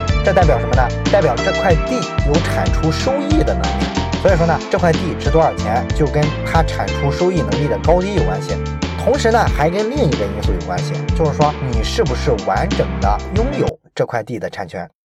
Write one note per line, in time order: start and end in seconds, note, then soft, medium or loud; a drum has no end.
0.00 0.11 F1 loud
0.00 1.33 C4 medium
0.00 1.34 D4 medium
0.00 1.35 F4 medium
0.00 1.35 A4 medium
0.08 0.35 D2 loud
0.08 0.41 A#3 soft
0.08 0.42 D4 soft
0.08 0.41 A4 medium
0.08 1.42 D5 loud
0.08 kick loud
0.08 closed hi-hat medium
0.26 closed hi-hat medium
0.41 0.67 A1 medium
0.41 0.73 F3 medium
0.41 0.74 A#3 medium
0.41 0.74 D4 medium
0.41 0.72 A4 medium
0.41 kick medium
0.41 closed hi-hat loud
0.73 1.37 A1 medium
0.73 1.05 A#3 soft
0.73 1.06 D4 medium
0.73 1.06 A4 medium
0.73 kick loud
0.73 snare soft
0.73 closed hi-hat medium
0.90 closed hi-hat medium
1.05 1.38 D3 loud
1.05 1.38 F3 loud
1.05 1.38 A#3 loud
1.05 1.38 D4 loud
1.05 1.36 A4 loud
1.05 snare loud
1.05 clap medium
1.05 closed hi-hat medium
1.22 closed hi-hat soft
1.35 1.89 C2 loud
1.35 3.92 E3 medium
1.35 3.91 D4 medium
1.35 1.70 E4 medium
1.35 1.70 G4 medium
1.35 3.93 G4 medium
1.35 3.28 E5 loud
1.35 closed hi-hat medium
1.40 1.69 A#3 soft
1.40 3.94 A#4 medium
1.54 closed hi-hat medium
1.69 2.02 C3 medium
1.69 2.02 G3 medium
1.69 2.03 A#3 loud
1.69 2.02 E4 medium
1.69 2.01 G4 medium
1.69 kick loud
1.69 closed hi-hat loud
1.87 closed hi-hat soft
2.02 2.34 A#3 soft
2.02 2.35 E4 soft
2.02 2.35 G4 medium
2.02 closed hi-hat medium
2.18 2.32 C2 loud
2.18 kick loud
2.18 closed hi-hat medium
2.34 2.61 G1 loud
2.34 2.67 C3 loud
2.34 2.67 G3 medium
2.34 2.68 A#3 loud
2.34 2.66 E4 loud
2.34 2.65 G4 loud
2.34 snare loud
2.34 clap medium
2.34 closed hi-hat loud
2.51 closed hi-hat soft
2.66 3.06 E1 loud
2.66 2.99 A#3 soft
2.66 3.00 E4 medium
2.66 2.99 G4 medium
2.66 kick medium
2.66 closed hi-hat medium
2.83 closed hi-hat medium
2.99 3.32 G3 medium
2.99 3.32 A#3 medium
2.99 3.31 E4 medium
2.99 3.29 G4 medium
2.99 closed hi-hat loud
3.30 3.83 C2 loud
3.30 3.63 A#3 medium
3.30 3.64 E4 medium
3.30 3.63 G4 medium
3.30 3.62 F5 medium
3.30 kick loud
3.30 snare soft
3.30 closed hi-hat medium
3.47 closed hi-hat medium
3.63 3.96 C3 medium
3.63 3.96 G3 medium
3.63 3.97 A#3 medium
3.63 3.96 E4 medium
3.63 3.94 G4 loud
3.63 3.94 G5 medium
3.63 snare medium
3.63 clap medium
3.63 closed hi-hat medium
3.80 snare medium
3.80 closed hi-hat soft
3.95 4.23 E1 medium
3.95 4.29 E4 soft
3.95 4.28 G4 medium
3.95 4.27 A#5 medium
3.95 snare medium
3.95 closed hi-hat medium
3.99 4.29 A#3 medium
4.12 snare loud
4.12 closed hi-hat medium
4.28 4.55 F1 medium
4.28 4.61 F3 medium
4.28 4.61 A3 medium
4.28 4.62 C4 medium
4.28 4.62 E4 medium
4.28 4.60 A4 medium
4.28 kick loud
4.28 closed hi-hat medium
4.28 crash medium
4.61 4.94 C4 soft
4.61 4.94 E4 medium
4.61 4.93 A4 medium
4.61 closed hi-hat medium
4.77 5.54 F1 medium
4.77 closed hi-hat soft
4.93 5.26 F3 medium
4.93 5.26 A3 medium
4.93 5.27 C4 medium
4.93 5.26 E4 medium
4.93 5.24 A4 medium
4.93 snare loud
4.93 closed hi-hat medium
5.25 5.57 C4 soft
5.25 5.58 E4 soft
5.25 5.58 A4 soft
5.25 6.26 D5 medium
5.25 kick medium
5.25 closed hi-hat medium
5.42 closed hi-hat soft
5.57 5.84 F2 medium
5.57 5.90 A3 medium
5.57 5.91 C4 medium
5.57 5.90 E4 medium
5.57 5.89 A4 medium
5.57 closed hi-hat medium
5.76 closed hi-hat soft
5.90 6.16 C2 medium
5.90 6.22 C4 soft
5.90 6.22 E4 soft
5.90 6.23 A4 soft
5.90 kick medium
5.90 closed hi-hat medium
6.06 closed hi-hat soft
6.22 6.49 A1 medium
6.22 6.55 F3 medium
6.22 6.55 A3 medium
6.22 6.56 C4 medium
6.22 6.55 E4 medium
6.22 6.53 A4 medium
6.22 6.87 C5 medium
6.22 snare loud
6.22 closed hi-hat medium
6.54 6.81 G1 medium
6.54 6.86 C4 soft
6.54 6.88 E4 soft
6.54 6.87 A4 soft
6.54 kick medium
6.54 closed hi-hat medium
6.72 closed hi-hat soft
6.86 7.14 D2 medium
6.86 7.20 D3 medium
6.86 7.20 F3 medium
6.86 7.20 C4 medium
6.86 7.19 D4 medium
6.86 7.18 A4 medium
6.86 7.55 C5 medium
6.86 closed hi-hat medium
7.19 7.52 C4 soft
7.19 7.52 D4 soft
7.19 7.52 A4 soft
7.19 closed hi-hat medium
7.36 8.13 D2 medium
7.36 closed hi-hat soft
7.52 7.85 D3 medium
7.52 7.85 F3 medium
7.52 7.85 C4 medium
7.52 7.85 D4 medium
7.52 8.19 A#4 medium
7.52 snare loud
7.52 closed hi-hat medium
7.84 8.16 C4 soft
7.84 8.17 D4 soft
7.84 kick medium
7.84 closed hi-hat medium
8.01 closed hi-hat soft
8.16 8.43 D3 medium
8.16 8.49 F3 medium
8.16 8.50 C4 medium
8.16 8.50 D4 medium
8.16 9.10 A4 medium
8.16 8.48 A4 medium
8.16 kick medium
8.16 closed hi-hat medium
8.35 closed hi-hat soft
8.49 8.76 D2 medium
8.49 8.82 C4 soft
8.49 8.82 D4 soft
8.49 8.82 A4 soft
8.49 closed hi-hat medium
8.66 closed hi-hat soft
8.82 9.08 E2 medium
8.82 9.15 D3 medium
8.82 9.15 C4 medium
8.82 9.15 D4 medium
8.82 9.13 A4 medium
8.82 snare loud
8.82 closed hi-hat medium
9.14 9.67 D2 medium
9.14 9.47 A#3 soft
9.14 9.47 D4 soft
9.14 9.47 A4 medium
9.14 closed hi-hat medium
9.31 closed hi-hat medium
9.47 9.79 D3 medium
9.47 9.80 F3 medium
9.47 9.80 A#3 medium
9.47 9.79 D4 medium
9.47 9.78 A4 medium
9.47 kick loud
9.47 closed hi-hat medium
9.79 10.12 A#3 medium
9.79 10.12 D4 medium
9.79 10.12 A4 medium
9.79 closed hi-hat medium
9.96 10.73 D2 medium
9.96 closed hi-hat soft
10.12 10.44 D3 medium
10.12 10.45 F3 medium
10.12 10.45 A#3 medium
10.12 10.44 D4 medium
10.12 10.42 A4 loud
10.12 snare loud
10.12 closed hi-hat medium
10.43 10.77 D4 soft
10.43 10.76 A4 medium
10.43 kick medium
10.43 closed hi-hat medium
10.47 10.76 A#3 soft
10.61 closed hi-hat soft
10.76 11.03 D3 medium
10.76 11.09 F3 medium
10.76 11.09 A#3 medium
10.76 11.09 D4 medium
10.76 11.08 A4 medium
10.76 closed hi-hat medium
10.94 closed hi-hat soft
11.09 11.42 F2 medium
11.09 11.41 A#3 soft
11.09 11.42 D4 soft
11.09 11.41 A4 medium
11.09 kick medium
11.09 closed hi-hat medium
11.25 closed hi-hat soft
11.41 11.68 D2 medium
11.41 11.73 D3 medium
11.41 11.74 F3 medium
11.41 11.74 A#3 medium
11.41 11.75 D4 medium
11.41 11.73 A4 medium
11.41 snare loud
11.41 closed hi-hat medium
11.73 12.00 C2 medium
11.73 12.06 E4 soft
11.73 12.06 G4 soft
11.73 kick medium
11.73 closed hi-hat medium
11.77 12.06 A#3 soft
11.91 closed hi-hat medium
12.05 12.32 C2 loud
12.05 12.38 C3 medium
12.05 12.39 G3 medium
12.05 12.39 A#3 medium
12.05 12.39 E4 medium
12.05 12.37 G4 medium
12.05 closed hi-hat medium
12.23 closed hi-hat soft
12.38 12.71 A#3 soft
12.38 12.71 E4 medium
12.38 12.71 G4 soft
12.38 closed hi-hat medium
12.55 13.32 C2 medium
12.55 closed hi-hat soft
12.71 13.03 C3 medium
12.71 13.03 G3 medium
12.71 13.04 A#3 medium
12.71 13.04 E4 medium
12.71 13.02 G4 medium
12.71 snare loud
12.71 closed hi-hat medium
13.02 13.35 A#3 soft
13.02 13.36 E4 medium
13.02 13.36 G4 medium
13.02 kick medium
13.02 closed hi-hat medium
13.19 closed hi-hat soft
13.36 13.62 C3 medium
13.36 13.68 G3 medium
13.36 13.69 A#3 medium
13.36 13.68 E4 medium
13.36 13.66 G4 medium
13.36 kick medium
13.36 closed hi-hat loud
13.52 13.68 C5 medium
13.52 13.67 E5 medium
13.52 closed hi-hat soft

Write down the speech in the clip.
这代表什么呢？代表这块地有产出收益的能力。所以说呢，这块地值多少钱，就跟它产出收益能力的高低有关系。同时呢，还跟另一个因素有关系，就是说你是不是完整的拥有这块地的产权。